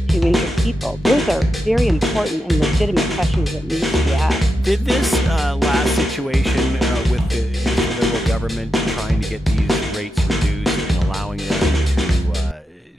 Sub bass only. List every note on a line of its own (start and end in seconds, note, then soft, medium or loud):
0.09 0.17 G1 medium
0.33 0.49 G1 medium
0.58 1.23 G1 loud
1.29 2.19 G1 medium
2.50 3.15 G1 loud
3.23 3.93 G1 medium
3.94 4.19 D2 medium
4.18 4.33 C2 loud
4.42 5.07 C2 loud
5.14 6.03 C2 medium
6.34 6.99 C2 loud
7.05 7.77 C2 medium
7.78 7.85 G1 medium
8.02 8.17 G1 loud
8.26 8.91 G1 loud
8.97 9.87 G1 medium
10.17 10.83 G1 loud
10.90 11.61 G1 medium
11.62 11.87 D2 medium
11.86 12.01 C2 loud
12.09 12.51 C2 loud